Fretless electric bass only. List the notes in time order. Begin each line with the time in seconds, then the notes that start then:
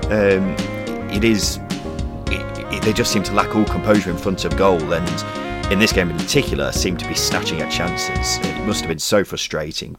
0.03 G#1
0.45 G1
0.59 G#2
1.01 G2
1.43 G2
1.85 D#2
1.99 F1
2.13 G1
2.27 G#1
2.69 C#2
2.83 G#2
3.25 G#1
3.67 G#1
4.09 F1
4.23 F1
4.37 G1
4.51 G#1
4.93 C#2
5.07 G#2
5.50 G#1
5.91 G#1
6.33 F1
6.47 F1
6.62 G1
6.75 G#1
7.17 C#2
7.31 G#2
7.74 A#1
8.16 A#1
8.58 G#1
8.72 F1
8.86 F#1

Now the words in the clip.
Um, it is. It, it, they just seem to lack all composure in front of goal, and in this game in particular, seem to be snatching at chances. It must have been so frustrating.